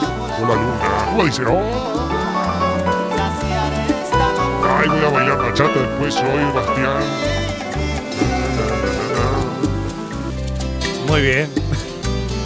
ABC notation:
X:1
M:2/4
L:1/16
Q:1/4=117
K:D
V:1 name="Grand piano"
[Ff]2 a c' [Bb]2 [Aa]2 | [Gg]6 z2 | [Aa]2 c' d' [cc']2 [Bb]2 | [Aa]6 z2 |
[Bb]2 [cc']2 [dd']2 [dd']2 | [ee']2 [dd']2 [cc']4 | [Gg]2 b d' [cc']2 [Ee]2 | [Dd]4 z4 |
F G A c B G A2 | G6 z2 |]
V:2 name="Grand piano"
D, A, D F D, A, D F | E, A, C E E, A, C E | F, A, D A, F, D A, D | D, A, D F D, A, D F |
E, G, C G F, A, D F | G, B, D E A, A, C E | B, D G D A, A,2 G | D, A, D F D, A, D F |
D, A, D F D, A, D F | E, A, C E E, A, C E |]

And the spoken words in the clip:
con la luna. ¿Cómo dice? Oh. Ay, voy a bailar bachata después hoy, Bastián. Muy bien.